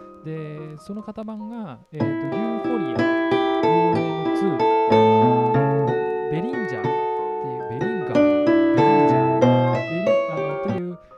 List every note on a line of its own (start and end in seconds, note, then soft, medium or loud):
2.00 2.58 A2 medium
2.00 2.63 E4 medium
2.32 3.29 G4 soft
2.64 2.97 E4 soft
2.95 3.54 A2 medium
2.95 3.94 E4 loud
3.31 3.62 G4 medium
3.63 3.94 A4 medium
3.93 4.51 A2 medium
3.93 4.59 G4 medium
4.25 5.83 E4 soft
4.59 4.91 A4 medium
4.90 5.22 A2 medium
4.90 6.83 A4 loud
5.21 5.54 B2 medium
5.54 5.87 C#3 medium
5.87 6.45 D3 medium
5.87 6.52 F#4 medium
6.53 7.80 F#4 soft
6.84 7.42 D3 medium
6.84 8.78 A4 medium
7.81 8.38 D3 medium
7.81 8.45 F#4 soft
8.15 9.10 D4 medium
8.47 9.42 E4 medium
8.77 9.09 D3 medium
8.77 9.42 A4 medium
9.09 9.41 C3 medium
9.41 9.73 B2 medium
9.41 9.74 C5 medium
9.73 10.31 A2 medium
9.73 10.06 E5 medium
10.06 10.78 C#5 medium
10.37 10.69 G4 medium
10.68 10.78 A2 medium
10.68 10.78 G4 soft